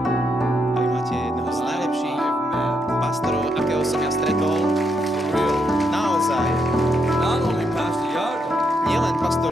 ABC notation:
X:1
M:9/8
L:1/16
Q:3/8=57
K:Bphr
V:1 name="Hammered dulcimer"
F2 D2 F4 D2 D2 E2 D2 E2 | F2 D2 F4 D2 D2 E2 D2 E2 | F2 D2 E4 D2 D2 E2 D2 E2 |]
V:2 name="Grand piano" clef=bass
B,,,2 B,,,4 E,,2 z6 B,,, z B,,, z | G,,, z G,,,4 G,,6 D,,2 G,,4 | E,,,2 E,,,4 A,,,2 z6 E,,, z E,,, z |]